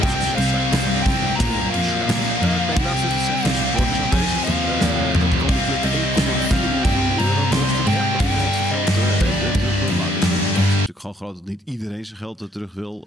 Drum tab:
CC |x-x-x-x-x-x-x-x-|x-x-x-x-x-x-----|x-x-x-x-x-x-x-x-|x-x-x-x-x-x-x-x-|
SD |-o--o-o-----o---|----o-------o---|----o-o-----o---|-o--o-------o---|
T2 |----------------|--------------o-|----------------|----------------|
FT |----------------|---------------o|----------------|----------------|
BD |o-----o-o-------|o-----o-o-------|o-----o-o-------|o-----o-o-------|